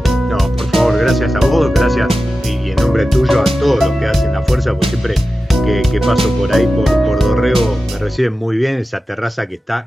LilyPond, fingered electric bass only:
\new Staff \with { instrumentName = "Fingered electric bass" } { \clef bass \time 4/4 \key b \major \tempo 4 = 88 b,,8 b,,8 b,,8 b,,8 b,,8 b,,8 ais,,8 b,,8 | cis,8 cis,8 cis,8 cis,8 cis,8 cis,8 b,,8 ais,,8 | b,,8 b,,8 b,,8 b,,8 b,,8 b,,8 ais,,8 gis,,8 | }